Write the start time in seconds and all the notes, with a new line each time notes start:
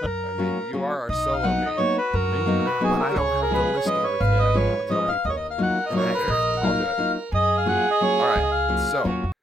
0.04 F#2 A#4
0.38 F#3 A#3 C#4 F#4
0.73 F#3 A#3 C#4 F#4
1.08 B1 D#4 D#5
1.33 F5
1.43 F#3 A#3 B3 D#4 F#5
1.66 D#5
1.77 F#3 A#3 B3 D#4 F#4 C#5
1.98 B4
2.13 F#2 A#4
2.46 F#3 A#3 B3 D#4
2.66 B4
2.80 F#3 A#3 B3 D#4 G#4
3.00 A#4
3.16 C#2 G#4 C#5
3.42 A#4
3.51 F3 G#3 C#4 F4 B4
3.76 C#5
3.85 F3 G#3 C#4 F4 B4 D#5
4.04 C#5
4.20 G#1 F5
4.39 D#5
4.54 F3 G#3 C#4 F4 C#5
4.89 F3 G#3 C#4 F4 D#5
5.09 F5
5.23 D#2 A#4 D#5
5.30 C#5
5.36 D#5
5.50 F5
5.58 F#3 A#3 D#4 F4
5.63 F#5
5.86 D#5
5.92 F#3 A#3 D#4 F4
5.97 C#5
6.14 B4
6.28 A#1 D#5
6.57 F#5
6.62 F#3 A#3 D#4 F4 F5
6.98 F#3 A#3 D#4 F4
7.31 F#2 G#4 D#5
7.57 F5
7.66 F#3 A#3 C#4 F4 F#5
7.91 D#5
8.01 F#3 A#3 C#4 F4 C#5
8.29 D#5
8.36 C#2 F5
8.43 D#5
8.52 F5
8.69 F#3 A#3 C#4 F4
9.04 D#2 F#3 A#3 C#4 F4 F#4
9.23 F2